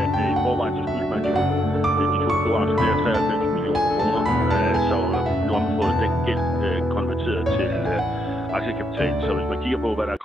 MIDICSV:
0, 0, Header, 1, 2, 480
1, 0, Start_track
1, 0, Key_signature, 3, "major"
1, 0, Tempo, 487805
1, 1347, Time_signature, 3, 2, 24, 8
1, 5188, Tempo, 551471
1, 7108, Tempo, 501253
1, 9684, End_track
2, 0, Start_track
2, 0, Title_t, "Grand piano"
2, 0, Program_c, 0, 0
2, 0, Note_on_c, 0, 81, 105
2, 21, Note_on_c, 0, 62, 58
2, 22, Note_on_c, 0, 66, 60
2, 66, Control_c, 0, 64, 127
2, 133, Note_off_c, 0, 62, 0
2, 133, Note_on_c, 0, 79, 103
2, 134, Note_off_c, 0, 66, 0
2, 141, Note_off_c, 0, 81, 0
2, 153, Note_on_c, 0, 57, 59
2, 272, Note_on_c, 0, 62, 60
2, 273, Note_on_c, 0, 66, 62
2, 344, Note_off_c, 0, 57, 0
2, 357, Note_on_c, 0, 78, 102
2, 382, Note_off_c, 0, 79, 0
2, 486, Note_off_c, 0, 62, 0
2, 488, Note_off_c, 0, 66, 0
2, 501, Note_on_c, 0, 62, 56
2, 515, Note_on_c, 0, 66, 66
2, 613, Note_off_c, 0, 62, 0
2, 620, Note_off_c, 0, 66, 0
2, 630, Note_on_c, 0, 54, 68
2, 751, Note_on_c, 0, 62, 56
2, 752, Note_on_c, 0, 66, 66
2, 821, Note_off_c, 0, 54, 0
2, 851, Note_off_c, 0, 78, 0
2, 857, Note_on_c, 0, 76, 97
2, 965, Note_off_c, 0, 62, 0
2, 966, Note_off_c, 0, 66, 0
2, 990, Note_on_c, 0, 62, 55
2, 998, Note_on_c, 0, 66, 65
2, 1097, Note_off_c, 0, 62, 0
2, 1101, Note_off_c, 0, 66, 0
2, 1106, Note_on_c, 0, 57, 68
2, 1217, Note_on_c, 0, 74, 105
2, 1222, Note_off_c, 0, 76, 0
2, 1236, Note_on_c, 0, 62, 62
2, 1237, Note_on_c, 0, 66, 68
2, 1299, Note_off_c, 0, 57, 0
2, 1313, Note_on_c, 0, 42, 91
2, 1334, Note_on_c, 0, 78, 117
2, 1340, Note_off_c, 0, 62, 0
2, 1341, Note_off_c, 0, 66, 0
2, 1342, Note_off_c, 0, 74, 0
2, 1347, Note_on_c, 0, 30, 83
2, 1363, Control_c, 0, 64, 0
2, 1446, Note_off_c, 0, 42, 0
2, 1463, Note_off_c, 0, 30, 0
2, 1481, Note_on_c, 0, 69, 73
2, 1483, Note_on_c, 0, 62, 59
2, 1502, Control_c, 0, 64, 127
2, 1582, Note_off_c, 0, 69, 0
2, 1583, Note_off_c, 0, 62, 0
2, 1602, Note_on_c, 0, 57, 66
2, 1713, Note_on_c, 0, 62, 61
2, 1714, Note_on_c, 0, 69, 74
2, 1784, Note_off_c, 0, 57, 0
2, 1811, Note_on_c, 0, 86, 127
2, 1816, Note_off_c, 0, 78, 0
2, 1919, Note_off_c, 0, 62, 0
2, 1922, Note_off_c, 0, 69, 0
2, 1934, Note_on_c, 0, 62, 66
2, 1938, Note_on_c, 0, 69, 68
2, 2042, Note_off_c, 0, 62, 0
2, 2044, Note_off_c, 0, 69, 0
2, 2052, Note_on_c, 0, 54, 66
2, 2161, Note_on_c, 0, 62, 64
2, 2165, Note_on_c, 0, 69, 68
2, 2241, Note_off_c, 0, 54, 0
2, 2259, Note_on_c, 0, 85, 125
2, 2285, Note_off_c, 0, 86, 0
2, 2378, Note_off_c, 0, 62, 0
2, 2380, Note_off_c, 0, 69, 0
2, 2404, Note_on_c, 0, 62, 66
2, 2407, Note_on_c, 0, 69, 73
2, 2514, Note_off_c, 0, 62, 0
2, 2515, Note_off_c, 0, 69, 0
2, 2515, Note_on_c, 0, 57, 79
2, 2637, Note_on_c, 0, 62, 66
2, 2641, Note_on_c, 0, 69, 72
2, 2715, Note_off_c, 0, 57, 0
2, 2731, Note_on_c, 0, 83, 127
2, 2741, Note_on_c, 0, 29, 86
2, 2751, Note_off_c, 0, 62, 0
2, 2753, Note_off_c, 0, 69, 0
2, 2754, Note_off_c, 0, 85, 0
2, 2754, Note_on_c, 0, 41, 99
2, 2789, Control_c, 0, 64, 0
2, 2872, Note_off_c, 0, 29, 0
2, 2879, Note_off_c, 0, 41, 0
2, 2882, Note_on_c, 0, 62, 67
2, 2886, Note_on_c, 0, 69, 68
2, 2951, Control_c, 0, 64, 127
2, 2992, Note_on_c, 0, 57, 74
2, 2994, Note_off_c, 0, 62, 0
2, 2997, Note_off_c, 0, 69, 0
2, 3094, Note_on_c, 0, 81, 125
2, 3111, Note_off_c, 0, 83, 0
2, 3115, Note_on_c, 0, 62, 70
2, 3121, Note_on_c, 0, 69, 68
2, 3191, Note_off_c, 0, 57, 0
2, 3334, Note_off_c, 0, 62, 0
2, 3337, Note_off_c, 0, 69, 0
2, 3349, Note_on_c, 0, 62, 69
2, 3352, Note_on_c, 0, 69, 76
2, 3463, Note_off_c, 0, 62, 0
2, 3465, Note_off_c, 0, 69, 0
2, 3469, Note_on_c, 0, 53, 76
2, 3583, Note_on_c, 0, 62, 65
2, 3589, Note_on_c, 0, 69, 70
2, 3670, Note_off_c, 0, 53, 0
2, 3689, Note_on_c, 0, 80, 126
2, 3708, Note_off_c, 0, 81, 0
2, 3813, Note_off_c, 0, 62, 0
2, 3816, Note_off_c, 0, 69, 0
2, 3835, Note_on_c, 0, 62, 60
2, 3838, Note_on_c, 0, 69, 75
2, 3930, Note_on_c, 0, 81, 112
2, 3953, Note_off_c, 0, 62, 0
2, 3953, Note_on_c, 0, 57, 73
2, 3954, Note_off_c, 0, 69, 0
2, 3954, Note_off_c, 0, 80, 0
2, 4082, Note_on_c, 0, 62, 67
2, 4087, Note_on_c, 0, 69, 74
2, 4160, Note_off_c, 0, 57, 0
2, 4188, Note_on_c, 0, 83, 127
2, 4198, Note_off_c, 0, 81, 0
2, 4199, Note_off_c, 0, 62, 0
2, 4201, Note_off_c, 0, 69, 0
2, 4202, Note_on_c, 0, 28, 88
2, 4215, Note_on_c, 0, 40, 94
2, 4238, Control_c, 0, 64, 0
2, 4327, Note_off_c, 0, 28, 0
2, 4334, Note_off_c, 0, 40, 0
2, 4334, Note_on_c, 0, 59, 69
2, 4339, Note_on_c, 0, 64, 67
2, 4408, Control_c, 0, 64, 127
2, 4433, Note_on_c, 0, 81, 120
2, 4444, Note_off_c, 0, 59, 0
2, 4444, Note_off_c, 0, 83, 0
2, 4447, Note_off_c, 0, 64, 0
2, 4456, Note_on_c, 0, 56, 71
2, 4575, Note_on_c, 0, 59, 62
2, 4581, Note_on_c, 0, 64, 69
2, 4648, Note_off_c, 0, 56, 0
2, 4666, Note_on_c, 0, 80, 109
2, 4684, Note_off_c, 0, 81, 0
2, 4791, Note_off_c, 0, 59, 0
2, 4795, Note_off_c, 0, 64, 0
2, 4817, Note_on_c, 0, 59, 62
2, 4820, Note_on_c, 0, 64, 69
2, 4926, Note_off_c, 0, 59, 0
2, 4928, Note_off_c, 0, 64, 0
2, 4939, Note_on_c, 0, 47, 73
2, 5047, Note_off_c, 0, 80, 0
2, 5052, Note_on_c, 0, 78, 102
2, 5064, Note_on_c, 0, 59, 58
2, 5067, Note_on_c, 0, 64, 65
2, 5139, Note_off_c, 0, 47, 0
2, 5176, Note_on_c, 0, 76, 95
2, 5178, Note_off_c, 0, 59, 0
2, 5179, Note_off_c, 0, 64, 0
2, 5184, Note_off_c, 0, 78, 0
2, 5197, Note_on_c, 0, 42, 83
2, 5207, Control_c, 0, 64, 0
2, 5305, Note_off_c, 0, 42, 0
2, 5313, Note_on_c, 0, 57, 58
2, 5316, Note_on_c, 0, 62, 63
2, 5351, Control_c, 0, 64, 127
2, 5414, Note_on_c, 0, 78, 102
2, 5416, Note_off_c, 0, 57, 0
2, 5418, Note_off_c, 0, 62, 0
2, 5418, Note_off_c, 0, 76, 0
2, 5430, Note_on_c, 0, 57, 69
2, 5535, Note_off_c, 0, 57, 0
2, 5548, Note_on_c, 0, 57, 60
2, 5550, Note_on_c, 0, 62, 66
2, 5658, Note_off_c, 0, 57, 0
2, 5659, Note_off_c, 0, 62, 0
2, 5663, Note_off_c, 0, 78, 0
2, 5664, Note_on_c, 0, 81, 119
2, 5673, Note_on_c, 0, 28, 73
2, 5682, Note_on_c, 0, 40, 75
2, 5686, Control_c, 0, 64, 0
2, 5791, Note_off_c, 0, 28, 0
2, 5794, Note_on_c, 0, 59, 58
2, 5795, Note_off_c, 0, 40, 0
2, 5800, Note_on_c, 0, 64, 61
2, 5824, Control_c, 0, 64, 127
2, 5903, Note_off_c, 0, 59, 0
2, 5906, Note_off_c, 0, 64, 0
2, 5927, Note_on_c, 0, 52, 59
2, 6038, Note_on_c, 0, 59, 54
2, 6048, Note_on_c, 0, 64, 56
2, 6114, Note_off_c, 0, 52, 0
2, 6142, Note_on_c, 0, 80, 86
2, 6153, Note_off_c, 0, 81, 0
2, 6254, Note_off_c, 0, 59, 0
2, 6259, Note_off_c, 0, 64, 0
2, 6284, Note_on_c, 0, 64, 57
2, 6285, Note_on_c, 0, 59, 57
2, 6388, Note_off_c, 0, 64, 0
2, 6389, Note_off_c, 0, 59, 0
2, 6405, Note_on_c, 0, 47, 59
2, 6518, Note_on_c, 0, 59, 53
2, 6522, Note_on_c, 0, 64, 58
2, 6592, Note_off_c, 0, 47, 0
2, 6628, Note_off_c, 0, 80, 0
2, 6732, Note_off_c, 0, 59, 0
2, 6735, Note_off_c, 0, 64, 0
2, 6767, Note_on_c, 0, 59, 50
2, 6768, Note_on_c, 0, 64, 55
2, 6870, Note_off_c, 0, 59, 0
2, 6871, Note_off_c, 0, 64, 0
2, 6874, Note_on_c, 0, 52, 57
2, 7002, Note_on_c, 0, 59, 54
2, 7006, Note_on_c, 0, 64, 58
2, 7064, Note_off_c, 0, 52, 0
2, 7093, Note_on_c, 0, 73, 114
2, 7102, Note_off_c, 0, 59, 0
2, 7104, Note_off_c, 0, 64, 0
2, 7109, Note_on_c, 0, 33, 75
2, 7128, Control_c, 0, 64, 0
2, 7216, Note_on_c, 0, 74, 80
2, 7225, Note_off_c, 0, 73, 0
2, 7299, Control_c, 0, 64, 127
2, 7341, Note_on_c, 0, 76, 72
2, 7350, Note_off_c, 0, 74, 0
2, 7361, Note_on_c, 0, 52, 52
2, 7467, Note_on_c, 0, 80, 82
2, 7475, Note_off_c, 0, 76, 0
2, 7594, Note_on_c, 0, 78, 103
2, 7599, Note_off_c, 0, 80, 0
2, 7614, Note_on_c, 0, 64, 61
2, 7755, Note_off_c, 0, 52, 0
2, 7851, Note_on_c, 0, 61, 62
2, 7998, Note_off_c, 0, 64, 0
2, 8078, Note_on_c, 0, 76, 83
2, 8083, Note_off_c, 0, 78, 0
2, 8102, Note_on_c, 0, 64, 60
2, 8231, Note_off_c, 0, 61, 0
2, 8334, Note_on_c, 0, 61, 63
2, 8472, Note_off_c, 0, 64, 0
2, 8522, Note_off_c, 0, 33, 0
2, 8538, Note_on_c, 0, 74, 96
2, 8555, Note_off_c, 0, 76, 0
2, 8564, Note_on_c, 0, 38, 76
2, 8565, Note_off_c, 0, 61, 0
2, 8575, Control_c, 0, 64, 0
2, 8722, Control_c, 0, 64, 127
2, 8782, Note_on_c, 0, 69, 88
2, 8788, Note_off_c, 0, 74, 0
2, 8806, Note_on_c, 0, 50, 54
2, 9032, Note_on_c, 0, 66, 62
2, 9183, Note_off_c, 0, 50, 0
2, 9280, Note_on_c, 0, 62, 62
2, 9413, Note_off_c, 0, 66, 0
2, 9507, Note_on_c, 0, 66, 60
2, 9657, Note_off_c, 0, 62, 0
2, 9684, Note_off_c, 0, 38, 0
2, 9684, Note_off_c, 0, 66, 0
2, 9684, Note_off_c, 0, 69, 0
2, 9684, End_track
0, 0, End_of_file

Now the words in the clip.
at uh, i forvejen så skyldte man jo uh, de to store aktionærer 93 millioner kroner. Uh, så nu har man fået den gæld uh, konverteret til uh, aktiekapital. Så hvis man kigger på, hvad der er